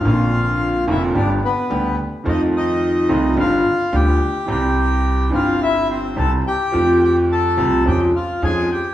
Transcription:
<<
  \new Staff \with { instrumentName = "Bandoneon" } { \time 4/4 \key f \major \tempo 4 = 108 <f' f''>4. <e' e''>8 <d' d''>8 <b b'>4 r8 | <ees' ees''>8 <ees' ees''>4. <f' f''>4 <g' g''>4 | <g' g''>4. <f' f''>8 <e' e''>8 <c' c''>8 <a' a''>8 <g' g''>8~ | <g' g''>8 <g' g''>8 <a' a''>4 <g' g''>8 <f' f''>8 <aes' aes''>8 <g' g''>8 | }
  \new Staff \with { instrumentName = "Grand piano" } { \clef bass \time 4/4 \key f \major <bes,, bes, d bes c' f'>4. <f,, f, d bes c' f'>8 <g,, g, d g b g'>8 r8 <d, d g b g'>8 r8 | <f, ees f a c' f'>4. <c, c ees a c' f'>8 <g,, g, d g b f'>8 r8 <d, d g b f'>8 r8 | <c, c e g c' g'>4. <g,, g, e g c' g'>4. <c, c e g c' g'>8 r8 | <f, f a c' g'>4. <c, c f a c' g'>8 <f, f aes des' aes'>8 r8 <f, f aes des' aes'>8 r8 | }
  \new Staff \with { instrumentName = "Upright bass" } { \clef bass \time 4/4 \key f \major bes,,4. f,,8 g,,8 r8 d,8 r8 | f,4. c,8 g,,8 r8 d,8 r8 | c,4. g,,4. c,8 r8 | f,4. c,8 f,8 r8 f,8 r8 | }
>>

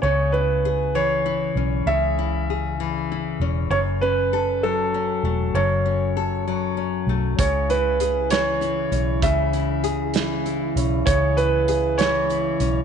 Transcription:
<<
  \new Staff \with { instrumentName = "Grand piano" } { \time 6/8 \key cis \phrygian \tempo 4. = 65 cis''8 b'4 cis''4. | e''2~ e''8 r8 | cis''8 b'4 a'4. | cis''2~ cis''8 r8 |
cis''8 b'4 cis''4. | e''2~ e''8 r8 | cis''8 b'4 cis''4. | }
  \new Staff \with { instrumentName = "Nylon-string guitar" } { \time 6/8 \key cis \phrygian cis8 e'8 gis'8 e8 e'8 cis'8 | cis8 e'8 gis'8 e8 e'8 cis'8 | fis,8 cis'8 a'8 fis8 cis'8 a8 | fis,8 cis'8 a'8 fis8 cis'8 a8 |
cis8 e'8 gis'8 e8 e'8 cis'8 | cis8 e'8 gis'8 e8 e'8 cis'8 | cis8 e'8 gis'8 e8 e'8 cis'8 | }
  \new Staff \with { instrumentName = "French horn section" } { \clef bass \time 6/8 \key cis \phrygian r2. | r2. | r2. | r2. |
<cis gis e'>2.~ | <cis gis e'>2.~ | <cis gis e'>2. | }
  \new Staff \with { instrumentName = "Fingered electric bass" } { \clef bass \time 6/8 \key cis \phrygian cis,2~ cis,8 b,,8 | cis,2~ cis,8 e,,8 | fis,,2~ fis,,8 e,,8 | fis,,2~ fis,,8 b,,8 |
cis,2~ cis,8 b,,8 | cis,2~ cis,8 b,,8 | cis,2~ cis,8 b,,8 | }
  \new DrumStaff \with { instrumentName = "Drums" } \drummode { \time 6/8 r4. r4. | r4. r4. | r4. r4. | r4. r4. |
<hh bd>8 hh8 hh8 <hh sn>8 hh8 hh8 | <hh bd>8 hh8 hh8 <hh sn>8 hh8 hh8 | <hh bd>8 hh8 hh8 <hh sn>8 hh8 hh8 | }
>>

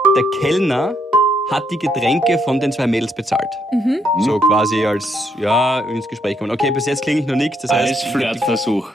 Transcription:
\new Staff \with { instrumentName = "Celesta" } { \time 6/8 \key ees \major \tempo 4. = 55 << { d'''4. c'''4 aes''16 g''16 | f''4. g''4 bes''8 | c'''4. bes''4. | aes''4. f''4 aes''8 | } \\ { g'8 bes'8 <bes' ees''>8 aes'8 c''8 <c'' f''>8 | bes'8 d''8 f''8 d''8 f''8 d''8 | ees'8 ees''8 g''8 ees''8 bes'8 ees''8 | aes'8 c''8 f''8 c''8 f''8 c''8 | } >> }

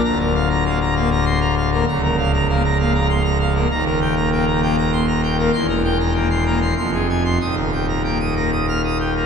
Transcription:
<<
  \new Staff \with { instrumentName = "Pipe organ" } { \time 3/4 \key bes \mixolydian \tempo 4 = 98 bes''16 bes'16 f''16 bes''16 f''16 bes''16 f''16 bes''16 c'''16 bes''16 f''16 bes'16 | \key ees \mixolydian bes''16 bes'16 f''16 bes''16 f''16 bes''16 f''16 bes''16 c'''16 bes''16 f''16 bes'16 | bes''16 bes'16 g''16 bes''16 g''16 bes''16 g''16 bes''16 c'''16 bes''16 g''16 bes'16 | c'''16 bes'16 g''16 bes''16 g''16 c'''16 bes''16 c'''16 c'''16 aes'16 aes''16 c'''16 |
ees'''16 bes'16 g''16 bes''16 g''16 ees'''16 bes''16 ees'''16 f'''16 ees'''16 g''16 bes'16 | }
  \new Staff \with { instrumentName = "Pipe organ" } { \time 3/4 \key bes \mixolydian << { d,4 bes16 r16 bes16 r4 bes16 | \key ees \mixolydian des,4 bes16 r16 bes16 r4 bes16 | ees,4 bes16 r16 bes16 r4 bes16 | e,4 bes16 r16 bes16 r16 f,4 |
ees,4 bes16 r16 bes16 r4 bes16 | } \\ { d,,2. | des,,2. | ees,,2. | e,,2 f,,4 |
ees,,2. | } >> }
>>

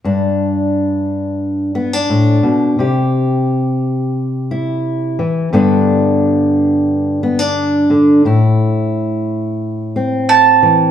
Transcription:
<<
  \new Staff \with { instrumentName = "Mandolin" } { \time 4/4 \key g \major \tempo 4 = 88 r1 | r1 | r1 | r2. a''4 | }
  \new Staff \with { instrumentName = "Steel-string acoustic guitar" } { \time 4/4 \key g \major << { d'2~ d'8 b16 d'4~ d'16 | g'2~ g'8 e'4. | <d b d'>2~ <d b d'>8 b16 d'4~ d'16 | e'2~ e'8 c'4. | } \\ { g,2. a,8 b,8 | c2.~ c8 e8 | g,2.~ g,8 d8 | a,2.~ a,8 e8 | } >> }
>>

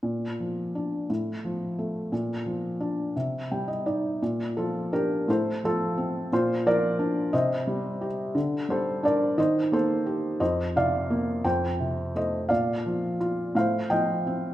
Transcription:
<<
  \new Staff \with { instrumentName = "Felt piano" } { \time 6/8 \key bes \major \tempo 4. = 58 r2. | r2 g''16 ees''16 d''8 | r8 <f' a'>8 <g' bes'>8 <a' c''>8 <f' a'>4 | <f' c''>8 <bes' d''>4 <c'' ees''>4 r8 |
r8 <a' c''>8 <bes' d''>8 <c'' ees''>8 <a' c''>4 | <c'' ees''>8 <d'' f''>4 <c'' g''>4 <c'' ees''>8 | <d'' f''>4 r8 <c'' f''>8 <ees'' g''>4 | }
  \new Staff \with { instrumentName = "Felt piano" } { \clef bass \time 6/8 \key bes \major bes,8 f8 d'8 a,8 f8 a8 | bes,8 f8 d'8 c8 g8 ees'8 | bes,8 f8 d'8 a,8 f8 c'8 | bes,8 f8 d'8 c8 g8 g'8 |
d8 g8 d'8 ees8 bes8 g'8 | f,8 c8 bes8 f,8 c8 a8 | bes,8 f8 f'8 a,8 f8 c'8 | }
>>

